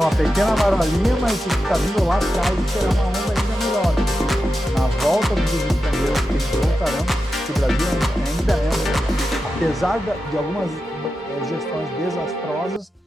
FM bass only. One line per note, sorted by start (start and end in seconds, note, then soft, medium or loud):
0.25 0.46 G1 loud
0.72 0.93 G1 loud
1.98 2.20 G1 medium
2.58 2.79 G1 medium
3.97 4.18 G1 loud
4.44 4.65 G1 medium
5.37 5.68 G1 medium
5.70 5.92 G1 loud
6.30 6.51 G1 medium
7.69 7.90 G1 loud
8.16 8.37 G1 medium
8.39 8.71 G1 medium
9.09 9.40 G1 loud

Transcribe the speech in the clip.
uma é. pequena marolinha, mas o que está vindo lá atrás será uma onda ainda melhor, porque na volta dos estrangeiros que eles voltarão, que o Brasil é, ainda é um grande. Apesar de algumas é, gestões desastrosas,